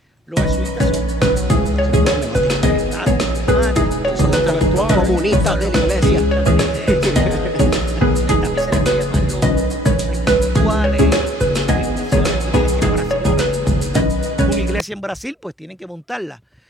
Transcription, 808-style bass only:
0.37 0.63 B1 loud
0.80 1.18 A#1 medium
1.22 1.48 B1 medium
1.50 1.90 C#2 loud
1.93 2.05 C#2 loud
2.35 2.61 F#1 medium
2.63 2.89 G#1 loud
3.06 3.45 A#1 medium
3.48 3.74 B1 medium
3.76 4.16 E1 loud
4.19 4.58 F#1 medium
4.61 4.87 F#1 loud
4.89 5.16 B1 loud
5.33 5.71 A#1 medium
5.74 6.00 B1 loud
6.03 6.42 C#2 loud
6.46 6.58 C#2 loud
6.88 7.14 F#1 medium
7.16 7.42 G#1 loud
7.59 7.98 A#1 medium
8.01 8.27 B1 medium
8.29 8.69 E1 loud
8.72 9.11 F#1 loud
9.14 9.40 F#1 loud
9.42 9.68 B1 loud
9.86 10.24 A#1 medium
10.27 10.53 B1 loud
10.55 10.95 C#2 loud
10.99 11.11 C#2 loud
11.41 11.67 F#1 loud
11.69 11.95 G#1 loud
12.12 12.50 A#1 medium
12.54 12.80 B1 medium
12.82 13.22 E1 loud
13.25 13.63 F#1 loud
13.67 13.93 F#1 loud
13.95 14.21 B1 loud
14.39 14.77 A#1 medium

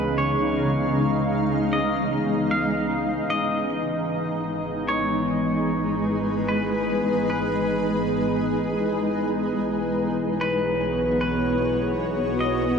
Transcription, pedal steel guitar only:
0.00 0.18 B4 medium
0.18 1.79 C#5 medium
1.73 2.51 D#5 medium
2.51 3.30 F5 medium
3.30 4.93 D#5 medium
4.88 6.51 C#5 medium
6.49 7.29 B4 medium
7.30 9.21 B4 medium
10.41 11.20 B4 loud
11.21 11.96 B4 loud
12.40 12.79 D#5 medium

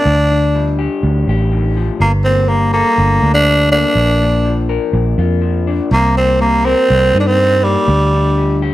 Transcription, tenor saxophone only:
0.00 0.75 D4 medium
2.01 2.12 A#3 medium
2.24 2.50 C4 medium
2.49 2.73 A#3 medium
2.73 3.31 A#3 medium
3.34 3.69 D4 medium
3.72 4.66 D4 medium
5.93 6.15 A#3 medium
6.17 6.40 C4 medium
6.41 6.67 A#3 medium
6.65 7.20 C4 loud
7.20 7.28 D4 medium
7.27 7.65 C4 loud
7.64 8.61 G3 medium

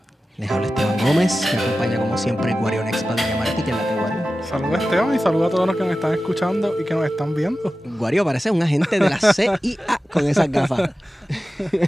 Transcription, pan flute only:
0.78 0.96 C5 medium
0.98 1.06 G5 medium
1.05 1.41 E5 medium
1.42 1.57 D5 medium
1.42 1.46 E5 soft
1.58 2.34 C5 medium
2.93 2.99 C5 medium
3.18 3.43 E5 medium
3.45 3.51 D5 medium
3.67 3.73 D5 soft
3.71 4.52 C5 medium
4.80 7.69 A4 medium

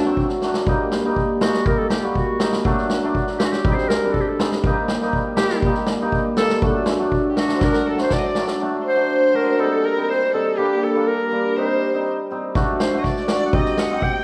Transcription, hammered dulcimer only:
0.05 0.42 F#3 medium
0.05 0.24 A3 medium
0.05 0.24 C4 medium
0.43 0.72 F#3 medium
0.43 0.55 A3 medium
0.43 0.55 D4 medium
0.67 1.03 G3 medium
0.67 0.86 A#3 medium
0.67 0.86 D#4 loud
1.04 1.40 G3 medium
1.04 1.23 A#3 medium
1.04 1.23 D#4 medium
1.41 1.65 G3 medium
1.41 1.54 A#3 medium
1.41 1.54 D#4 medium
1.67 2.02 G3 medium
1.67 1.85 A#3 medium
1.67 1.85 D#4 medium
2.03 2.39 G3 medium
2.03 2.22 A#3 medium
2.03 2.22 F#4 medium
2.40 2.70 G3 medium
2.40 2.53 A#3 medium
2.40 2.53 D#4 medium
2.65 3.02 F#3 loud
2.65 2.84 A3 medium
2.65 2.85 D4 loud
3.03 3.39 F#3 medium
3.03 3.22 A3 medium
3.03 3.22 D4 loud
3.40 3.69 F#3 medium
3.40 3.53 A3 medium
3.40 3.53 D4 medium
3.65 4.02 G3 medium
3.65 3.84 C4 medium
3.65 3.84 D#4 medium
4.03 4.39 G3 medium
4.03 4.21 C4 medium
4.03 4.22 D4 medium
4.40 4.64 G3 medium
4.40 4.53 C4 medium
4.40 4.53 D#4 medium
4.65 5.00 G3 loud
4.65 4.83 A#3 medium
4.65 4.84 D#4 loud
5.01 5.39 G3 medium
5.01 5.20 A#3 medium
5.01 5.21 D#4 loud
5.40 5.64 G3 medium
5.40 5.52 A#3 soft
5.40 5.52 D#4 medium
5.65 5.99 G3 medium
5.65 5.83 A#3 medium
5.65 5.83 D#4 medium
6.01 6.37 G3 medium
6.01 6.20 A#3 medium
6.01 6.20 D#4 loud
6.38 6.67 G3 medium
6.38 6.50 A#3 medium
6.38 6.51 D#4 medium
6.62 6.98 F#3 medium
6.62 6.81 A3 medium
6.62 6.82 D4 medium
6.99 7.35 F#3 medium
6.99 7.18 A3 medium
6.99 7.18 D4 medium
7.37 7.57 F#3 medium
7.37 7.49 A3 medium
7.37 7.50 D4 medium
7.59 7.96 F#3 medium
7.59 7.79 A3 medium
7.59 7.79 D4 medium
7.98 8.35 F#3 medium
7.98 8.17 A3 medium
7.98 8.17 D4 medium
8.36 8.60 F#3 medium
8.36 8.49 A3 medium
8.36 8.49 D4 medium
8.61 8.95 F#3 medium
8.61 8.79 A3 medium
8.61 8.80 D4 medium
8.96 9.32 F#3 medium
8.96 9.15 A3 medium
8.96 9.16 D4 medium
9.33 9.64 F#3 medium
9.33 9.47 A3 soft
9.33 9.47 D4 medium
9.59 9.95 G3 medium
9.59 9.78 C4 medium
9.59 9.78 D#4 medium
9.97 10.33 G3 medium
9.97 10.16 C4 medium
9.97 10.16 D#4 medium
10.34 10.57 G3 medium
10.34 10.46 C4 medium
10.34 10.46 D#4 medium
10.58 10.94 G3 medium
10.58 10.77 A#3 medium
10.58 10.77 D4 medium
10.95 11.31 G3 medium
10.95 11.14 A#3 medium
10.95 11.14 D4 medium
11.32 11.55 G3 medium
11.32 11.45 A#3 medium
11.32 11.45 D4 medium
11.56 11.92 G3 medium
11.56 11.76 C4 medium
11.56 11.76 D#4 medium
11.93 12.29 G3 medium
11.93 12.12 C4 medium
11.93 12.13 D#4 medium
12.31 12.60 G3 medium
12.31 12.43 C4 medium
12.31 12.43 D#4 medium
12.55 12.73 A3 medium
12.55 12.74 D4 medium
12.55 12.74 F#4 loud
12.93 13.11 A3 medium
12.93 13.11 D4 medium
12.93 13.11 F#4 medium
13.29 13.41 A3 medium
13.29 13.42 D4 medium
13.29 13.42 F#4 medium
13.53 13.72 C4 medium
13.53 13.72 D#4 medium
13.53 13.72 G4 medium
13.91 14.09 C4 medium
13.91 14.09 D#4 medium
13.91 14.10 G4 medium

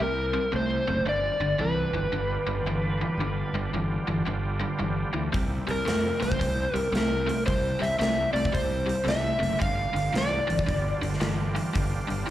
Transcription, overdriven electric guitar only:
0.00 0.31 C3 medium
0.00 0.31 G3 medium
0.33 0.51 C3 medium
0.33 0.51 G3 medium
0.52 0.83 C3 medium
0.52 0.84 A3 medium
0.87 1.05 C3 medium
0.87 1.05 A3 medium
1.06 1.37 G2 medium
1.06 1.37 D3 medium
1.41 1.58 G2 medium
1.41 1.58 D3 medium
1.59 1.90 G2 medium
1.59 1.91 E3 medium
1.93 2.11 G2 medium
1.93 2.12 E3 medium
2.12 2.44 G2 medium
2.12 2.44 D3 medium
2.47 2.64 G2 medium
2.47 2.64 D3 medium
2.66 2.97 G2 medium
2.66 2.98 E3 medium
3.01 3.18 G2 medium
3.01 3.18 E3 medium
3.20 3.51 G2 medium
3.20 3.51 D3 medium
3.54 3.72 G2 medium
3.54 3.72 D3 medium
3.74 4.04 G2 medium
3.74 4.04 E3 medium
4.07 4.24 G2 medium
4.07 4.25 E3 medium
4.26 4.57 G2 medium
4.26 4.58 D3 medium
4.60 4.78 G2 medium
4.60 4.78 D3 medium
4.79 5.10 G2 medium
4.79 5.11 E3 medium
5.13 5.31 G2 medium
5.13 5.31 E3 medium
5.33 5.64 C3 medium
5.33 5.64 G3 medium
5.67 5.84 C3 medium
5.67 5.85 G3 medium
5.85 6.17 C3 medium
5.85 6.17 A3 medium
6.20 6.38 C3 medium
6.20 6.38 A3 medium
6.39 6.71 C3 medium
6.39 6.71 G3 medium
6.74 6.91 C3 medium
6.74 6.92 G3 medium
6.92 7.24 C3 medium
6.92 7.24 A3 medium
7.26 7.45 C3 medium
7.26 7.45 A3 medium
7.46 7.78 C3 medium
7.46 7.78 G3 medium
7.79 7.98 C3 medium
7.79 7.98 G3 medium
7.99 8.31 C3 medium
7.99 8.31 A3 medium
8.33 8.51 C3 medium
8.33 8.52 A3 medium
8.53 8.84 C3 medium
8.53 8.84 G3 medium
8.86 9.03 C3 medium
8.86 9.05 G3 medium
9.05 9.37 C3 medium
9.05 9.37 A3 medium
9.39 9.58 C3 medium
9.39 9.58 A3 medium
9.59 9.91 G2 medium
9.59 9.91 D3 medium
9.93 10.12 G2 medium
9.93 10.12 D3 medium
10.13 10.45 G2 medium
10.13 10.45 E3 medium
10.47 10.65 G2 medium
10.47 10.66 E3 medium
10.66 10.98 G2 medium
10.66 10.98 D3 medium
11.02 11.19 G2 medium
11.02 11.19 D3 medium
11.20 11.52 G2 medium
11.20 11.52 E3 loud
11.55 11.72 G2 medium
11.55 11.73 E3 medium
11.73 12.05 G2 medium
11.73 12.06 D3 medium
12.08 12.25 G2 medium
12.08 12.26 D3 medium
12.27 12.30 G2 medium
12.27 12.30 E3 medium

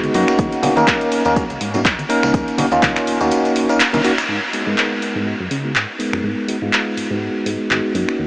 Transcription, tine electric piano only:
0.00 0.11 G#3 medium
0.00 0.12 B3 medium
0.00 0.12 D#4 medium
0.00 0.12 F#4 medium
0.14 0.60 A#3 medium
0.14 0.61 C#4 medium
0.14 0.61 D#4 medium
0.14 0.61 F#4 loud
0.63 0.73 A#3 medium
0.63 0.73 C#4 medium
0.63 0.74 D#4 medium
0.63 0.74 F#4 medium
0.76 1.22 A#3 medium
0.76 1.22 C#4 medium
0.76 1.22 D#4 medium
0.76 1.22 A#4 loud
1.25 1.34 A#3 medium
1.25 1.34 C#4 medium
1.25 1.34 D#4 medium
1.25 1.34 A#4 loud
1.36 1.43 A#3 medium
1.36 1.43 C#4 medium
1.36 1.43 D#4 medium
1.36 1.43 F#4 loud
1.74 1.80 A#3 medium
1.74 1.80 C#4 medium
1.74 1.80 D#4 medium
1.74 1.80 F#4 medium
2.09 2.56 A#3 medium
2.09 2.56 C#4 medium
2.09 2.56 D#4 medium
2.09 2.56 A#4 loud
2.58 2.65 A#3 medium
2.58 2.65 C#4 medium
2.58 2.65 D#4 medium
2.58 2.65 F#4 loud
2.72 3.17 A#3 medium
2.72 3.17 C#4 medium
2.72 3.18 D#4 medium
2.72 3.18 F4 loud
3.20 3.66 A#3 medium
3.20 3.67 C#4 medium
3.20 3.67 D#4 medium
3.20 3.67 F#4 medium
3.69 3.78 A#3 medium
3.69 3.78 C#4 medium
3.69 3.78 D#4 medium
3.69 3.78 A#4 loud
3.93 3.99 A#3 medium
3.93 3.99 C#4 medium
3.93 3.99 D#4 medium
3.93 3.99 A#4 medium
4.04 4.11 A#3 medium
4.04 4.11 C#4 medium
4.04 4.11 D#4 medium
4.04 4.11 F#4 medium
4.53 4.63 G#3 medium
4.53 4.64 B3 medium
4.53 4.64 D#4 medium
4.53 4.64 F#4 medium
4.66 5.12 G#3 medium
4.66 5.12 B3 medium
4.66 5.12 D#4 medium
4.66 5.13 A#4 loud
5.15 5.24 G#3 medium
5.15 5.24 B3 medium
5.15 5.24 D#4 medium
5.15 5.24 A#4 medium
5.26 5.33 G#3 medium
5.26 5.33 B3 medium
5.26 5.33 D#4 medium
5.26 5.33 F#4 medium
5.64 5.70 G#3 medium
5.64 5.70 B3 medium
5.64 5.70 D#4 medium
5.64 5.70 F#4 medium
5.99 6.45 G#3 medium
5.99 6.46 B3 medium
5.99 6.46 D#4 medium
5.99 6.46 A#4 medium
6.48 6.55 G#3 medium
6.48 6.55 B3 medium
6.48 6.55 D#4 medium
6.48 6.55 F#4 medium
6.61 7.07 G#3 medium
6.61 7.08 B3 medium
6.61 7.08 D#4 medium
6.61 7.08 F4 loud
7.10 7.67 G#3 medium
7.10 7.68 B3 medium
7.10 7.68 D#4 medium
7.10 7.68 F#4 medium
7.70 7.92 G#3 medium
7.70 7.92 B3 medium
7.70 7.92 D#4 medium
7.70 7.92 F#4 medium
7.94 8.26 A#3 medium
7.94 8.26 C#4 medium
7.94 8.26 D#4 medium
7.94 8.26 F#4 medium

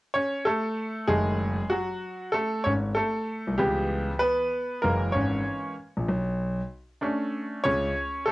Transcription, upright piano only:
0.14 0.44 C#4 medium
0.14 0.46 C#5 medium
0.45 1.05 A3 medium
0.45 1.10 A4 medium
1.08 1.52 D#3 soft
1.08 1.67 G#3 medium
1.08 1.53 A3 medium
1.08 1.72 G#4 medium
1.70 2.30 F#3 medium
1.70 2.35 F#4 medium
2.32 2.63 A3 medium
2.32 2.62 A4 medium
2.64 2.73 C#4 medium
2.64 2.71 C#5 medium
2.94 3.55 A3 medium
2.94 3.59 A4 medium
3.58 4.48 E3 medium
3.58 4.18 G3 medium
3.58 4.20 B3 medium
3.58 4.22 G4 medium
4.19 4.80 B3 medium
4.19 4.84 B4 medium
4.82 5.73 E3 medium
4.82 5.73 G#3 soft
4.82 5.74 A#3 medium
4.82 5.12 A#4 medium
5.12 5.73 C#4 medium
5.12 5.72 C#5 medium
7.01 7.92 A3 medium
7.01 7.63 C#4 medium
7.01 7.91 D4 medium
7.64 8.23 C#4 medium
7.64 8.28 C#5 loud
8.25 8.31 A3 medium
8.25 8.31 A4 medium

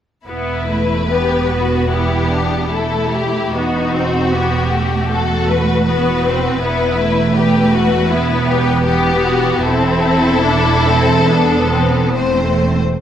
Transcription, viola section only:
0.28 0.67 B3 soft
0.70 1.11 A3 soft
1.11 1.90 B3 soft
1.91 2.70 B3 soft
2.72 3.52 A3 soft
3.54 3.93 B3 soft
3.94 4.33 C4 soft
4.33 4.72 B3 soft
4.73 5.88 A3 soft
5.88 6.25 B3 soft
6.25 6.62 C4 soft
6.62 6.98 B3 soft
6.99 8.12 A3 soft
8.12 8.87 B3 soft
8.88 9.64 B3 soft
9.67 10.45 C4 soft
10.44 10.84 D4 soft
10.86 11.27 C4 soft
11.30 12.15 B3 soft
12.15 12.84 A3 soft

